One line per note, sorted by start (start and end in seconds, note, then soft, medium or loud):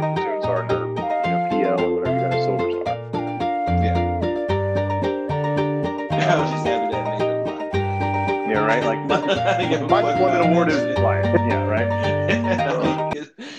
0.00 0.15 D#3 medium
0.00 0.15 D#4 soft
0.00 0.14 G4 soft
0.00 0.15 A#4 medium
0.00 0.15 A#4 soft
0.00 0.15 D#5 soft
0.00 0.19 G5 medium
0.00 0.16 A#5 soft
0.16 0.59 D#4 soft
0.16 0.59 G4 soft
0.16 0.43 G4 medium
0.16 0.60 A#4 soft
0.16 0.42 A#4 medium
0.16 0.42 D#5 medium
0.16 0.71 D#5 medium
0.16 0.42 G5 medium
0.16 0.43 A#5 medium
0.43 0.96 A#2 medium
0.43 0.56 A#4 medium
0.43 0.56 D#5 medium
0.43 0.57 G5 soft
0.43 0.55 A#5 medium
0.56 0.69 A#4 soft
0.56 0.69 D#5 soft
0.56 0.69 A#5 soft
0.69 0.97 D#4 soft
0.69 0.97 G4 medium
0.69 0.97 G4 soft
0.69 0.95 A#4 medium
0.69 0.97 A#4 soft
0.69 0.96 D#5 medium
0.69 0.95 G5 medium
0.69 0.96 A#5 medium
0.96 1.19 D#4 soft
0.96 1.19 G4 soft
0.96 1.10 A#4 medium
0.96 1.19 A#4 soft
0.96 1.09 D#5 medium
0.96 1.10 G5 medium
0.96 1.03 G5 medium
0.96 1.08 A#5 medium
1.02 1.75 F5 medium
1.10 1.23 A#4 soft
1.10 1.24 D#5 soft
1.10 1.24 A#5 soft
1.23 1.77 F3 medium
1.23 1.49 A4 medium
1.23 1.50 C5 medium
1.23 1.50 F5 medium
1.50 1.77 C4 soft
1.50 1.78 F4 soft
1.50 1.64 A4 soft
1.50 1.78 A4 soft
1.50 1.63 C5 medium
1.50 1.63 F5 medium
1.64 1.77 C5 soft
1.64 1.77 F5 soft
1.77 2.22 C4 soft
1.77 2.22 F4 soft
1.77 2.04 A4 medium
1.77 2.22 A4 soft
1.77 2.04 C5 medium
1.77 2.05 F5 medium
1.77 1.85 G5 medium
2.05 2.58 C3 medium
2.05 2.19 A4 soft
2.05 2.18 C5 soft
2.05 2.62 F5 medium
2.05 2.17 F5 medium
2.18 2.30 C5 soft
2.18 2.31 F5 soft
2.31 2.57 C4 soft
2.31 2.58 F4 soft
2.31 2.57 A4 medium
2.31 2.58 A4 soft
2.31 2.58 C5 medium
2.31 2.59 F5 medium
2.58 2.80 C4 soft
2.58 2.81 F4 soft
2.58 2.72 A4 soft
2.58 2.81 A4 soft
2.58 2.73 C5 medium
2.58 2.72 F5 medium
2.73 2.87 C5 soft
2.73 2.85 F5 soft
2.85 3.39 A#2 medium
2.85 3.12 A#4 medium
2.85 3.13 D5 medium
2.85 2.92 F5 medium
2.85 3.13 F5 medium
3.13 3.39 D4 soft
3.13 3.39 F4 soft
3.13 3.27 A#4 soft
3.13 3.40 A#4 medium
3.13 3.27 D5 medium
3.13 3.26 F5 medium
3.13 3.20 A5 medium
3.19 3.42 G5 medium
3.27 3.39 D5 soft
3.27 3.40 F5 soft
3.40 3.83 D4 soft
3.40 3.84 F4 soft
3.40 3.65 A#4 medium
3.40 3.84 A#4 soft
3.40 3.66 D5 medium
3.40 4.23 F5 medium
3.40 3.67 F5 medium
3.66 4.20 F2 medium
3.66 3.80 A#4 soft
3.66 3.81 D5 soft
3.66 3.79 F5 soft
3.81 3.94 D5 soft
3.81 3.94 F5 soft
3.94 4.20 D4 soft
3.94 4.21 F4 soft
3.94 4.21 A#4 medium
3.94 4.21 A#4 soft
3.94 4.22 D5 medium
3.94 4.22 F5 medium
4.21 4.43 D4 soft
4.21 4.43 F4 soft
4.21 4.35 A#4 medium
4.21 4.44 A#4 soft
4.21 5.04 D5 medium
4.21 4.36 D5 medium
4.21 4.34 F5 medium
4.36 4.49 D5 soft
4.36 4.49 F5 soft
4.48 5.01 G2 medium
4.48 4.76 G4 medium
4.48 4.75 A#4 medium
4.48 4.75 D5 medium
4.48 4.75 G5 medium
4.48 4.76 A#5 medium
4.75 5.00 D4 soft
4.75 5.01 G4 soft
4.75 5.01 A#4 medium
4.75 4.89 A#4 soft
4.75 4.89 D5 medium
4.75 4.89 G5 soft
4.75 4.89 A#5 medium
4.90 5.02 A#4 soft
4.90 5.03 D5 soft
4.90 5.03 A#5 soft
5.02 5.45 D4 soft
5.02 5.46 G4 soft
5.02 5.30 G4 medium
5.02 5.46 A#4 soft
5.02 5.29 A#4 medium
5.02 5.30 C5 medium
5.02 5.29 D5 medium
5.02 5.28 G5 medium
5.02 5.30 A#5 medium
5.28 5.82 D3 medium
5.28 5.43 A#4 soft
5.28 5.44 D5 soft
5.28 5.90 D5 medium
5.28 5.33 D#5 medium
5.28 5.43 G5 soft
5.28 5.43 A#5 medium
5.44 5.57 A#4 soft
5.44 5.57 D5 soft
5.44 5.57 A#5 medium
5.56 5.82 D4 soft
5.56 5.82 G4 soft
5.56 5.84 G4 medium
5.56 5.83 A#4 soft
5.56 5.84 A#4 medium
5.56 5.84 D5 medium
5.56 5.83 G5 medium
5.56 5.84 A#5 medium
5.83 6.05 D4 soft
5.83 6.05 G4 soft
5.83 6.05 A#4 medium
5.83 5.98 A#4 medium
5.83 5.98 D5 medium
5.83 5.97 G5 soft
5.83 5.97 A#5 medium
5.98 6.11 A#4 soft
5.98 6.11 D5 soft
5.98 6.11 A#5 soft
6.10 6.63 D#3 medium
6.10 6.38 G4 medium
6.10 6.37 A#4 medium
6.10 6.38 D#5 medium
6.10 6.35 F5 medium
6.10 6.37 G5 medium
6.10 6.38 A#5 medium
6.37 6.63 D#4 soft
6.37 6.63 G4 soft
6.37 6.51 A#4 medium
6.37 6.64 A#4 soft
6.37 6.51 D#5 medium
6.37 6.67 G5 medium
6.37 6.51 G5 medium
6.37 6.50 A#5 medium
6.51 6.65 A#4 soft
6.51 6.65 D#5 soft
6.51 6.65 A#5 medium
6.64 7.08 D#4 soft
6.64 7.08 G4 soft
6.64 6.92 G4 medium
6.64 7.08 A#4 soft
6.64 6.91 A#4 medium
6.64 6.92 D#5 medium
6.64 6.91 F5 medium
6.64 6.91 G5 medium
6.64 6.92 A#5 medium
6.92 7.44 A#2 medium
6.92 7.05 A#4 soft
6.92 7.05 D#5 soft
6.92 7.17 G5 medium
6.92 7.05 G5 soft
6.92 7.04 A#5 medium
7.05 7.19 A#4 soft
7.05 7.19 D#5 soft
7.05 7.19 A#5 soft
7.19 7.44 D#4 soft
7.19 7.45 G4 soft
7.19 7.46 G4 medium
7.19 7.45 A#4 soft
7.19 7.46 A#4 medium
7.19 7.46 D#5 medium
7.19 7.45 D#5 medium
7.19 7.45 G5 medium
7.19 7.47 A#5 medium
7.45 7.67 D#4 soft
7.45 7.67 G4 soft
7.45 7.68 A#4 soft
7.45 7.60 A#4 medium
7.45 7.59 D#5 medium
7.45 7.60 G5 medium
7.45 7.58 A#5 medium
7.60 7.73 A#4 soft
7.60 7.73 D#5 soft
7.60 7.73 A#5 soft
7.71 8.25 G2 medium
7.71 8.00 G4 medium
7.71 8.00 A#4 medium
7.71 8.00 D5 medium
7.71 8.76 G5 loud
7.71 7.99 G5 medium
7.71 8.01 A#5 medium
8.00 8.26 D4 soft
8.00 8.26 G4 soft
8.00 8.26 A#4 soft
8.00 8.14 A#4 medium
8.00 8.14 D5 medium
8.00 8.14 G5 medium
8.00 8.13 A#5 medium
8.14 8.27 A#4 soft
8.14 8.27 D5 soft
8.14 8.27 A#5 soft
8.27 8.70 D4 soft
8.27 8.70 G4 soft
8.27 8.54 G4 medium
8.27 8.70 A#4 soft
8.27 8.54 A#4 medium
8.27 8.54 D5 medium
8.27 8.54 G5 medium
8.27 8.55 A#5 medium
8.54 9.06 D3 medium
8.54 8.68 A#4 soft
8.54 8.68 D5 medium
8.54 8.68 G5 soft
8.54 8.67 A#5 medium
8.69 8.81 A#4 soft
8.69 8.81 D5 soft
8.69 8.81 A#5 medium
8.81 9.08 D4 soft
8.81 9.08 G4 soft
8.81 9.08 G4 medium
8.81 9.08 A#4 soft
8.81 9.08 A#4 medium
8.81 9.08 D5 medium
8.81 9.08 G5 medium
8.81 9.09 A#5 medium
9.09 9.30 D4 soft
9.09 9.30 G4 soft
9.09 9.30 A#4 soft
9.09 9.22 A#4 medium
9.09 9.22 D5 medium
9.09 9.22 G5 soft
9.09 9.21 A#5 medium
9.22 9.35 A#4 soft
9.22 9.35 D5 soft
9.22 9.35 A#5 medium
9.35 10.93 A#2 medium
9.35 9.62 A#4 medium
9.35 9.62 D5 medium
9.35 9.61 F5 medium
9.35 9.63 F5 medium
9.62 9.88 D4 soft
9.62 9.76 A#4 medium
9.62 9.75 D5 medium
9.62 9.73 F5 medium
9.62 9.70 G5 medium
9.75 9.88 D5 soft
9.75 9.88 F5 soft
9.89 10.15 F4 soft
9.89 10.14 A#4 medium
9.89 10.15 D5 medium
9.89 10.15 F5 medium
9.89 10.66 F5 medium
10.15 10.41 D4 medium
10.15 10.29 A#4 soft
10.15 10.28 D5 medium
10.15 10.27 F5 medium
10.28 10.41 D5 soft
10.28 10.42 F5 soft
10.42 10.69 F3 soft
10.42 10.67 A#4 medium
10.42 10.68 D5 medium
10.42 10.69 F5 medium
10.69 10.95 D4 soft
10.69 10.82 A#4 medium
10.69 10.82 D5 medium
10.69 11.53 D5 medium
10.69 10.80 F5 medium
10.81 10.95 D5 soft
10.81 10.96 F5 soft
10.96 12.54 G2 medium
10.96 11.23 G4 medium
10.96 11.22 A#4 medium
10.96 11.23 D5 medium
10.96 11.22 G5 medium
10.96 11.23 A#5 medium
11.23 11.50 A#3 medium
11.23 11.36 A#4 soft
11.23 11.36 D5 medium
11.23 11.37 G5 medium
11.23 11.35 A#5 medium
11.36 11.49 A#4 soft
11.36 11.49 D5 soft
11.36 11.49 A#5 soft
11.50 11.76 D4 soft
11.50 11.77 G4 medium
11.50 11.76 A#4 medium
11.50 11.79 C5 medium
11.50 11.76 D5 medium
11.50 11.76 G5 medium
11.50 11.77 A#5 medium
11.77 12.03 A#3 medium
11.77 11.91 A#4 soft
11.77 12.38 D5 medium
11.77 11.90 D5 soft
11.77 11.90 G5 soft
11.77 11.89 A#5 medium
11.90 12.03 A#4 soft
11.90 12.03 D5 soft
11.90 12.03 A#5 soft
12.03 12.30 D3 soft
12.03 12.30 G4 medium
12.03 12.29 A#4 medium
12.03 12.30 D5 medium
12.03 12.29 G5 medium
12.03 12.30 A#5 medium
12.30 12.57 A#3 soft
12.30 12.44 A#4 medium
12.30 12.44 D5 medium
12.30 12.44 G5 soft
12.30 12.43 A#5 medium
12.44 12.58 A#4 soft
12.44 12.58 D5 soft
12.44 12.58 A#5 soft
12.58 13.13 D#3 medium
12.58 12.85 G4 medium
12.58 12.84 A#4 medium
12.58 12.84 D#5 medium
12.58 12.64 F5 medium
12.58 12.83 G5 medium
12.58 12.85 A#5 medium
12.84 13.11 G4 medium
12.84 12.98 A#4 medium
12.84 12.98 D#5 medium
12.84 13.13 G5 medium
12.84 12.98 G5 soft
12.84 12.97 A#5 medium
12.98 13.10 A#4 soft
12.98 13.10 D#5 soft
12.98 13.11 A#5 soft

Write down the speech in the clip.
were a platoon sergeant or you know PL or whatever, you got a silver star. Yeah. Uh, I was just happy that made it a lot, dude. I don't give a fuck. About Yeah, right. Like my, my deployment award is shit. life. Yeah, right. he, kiss,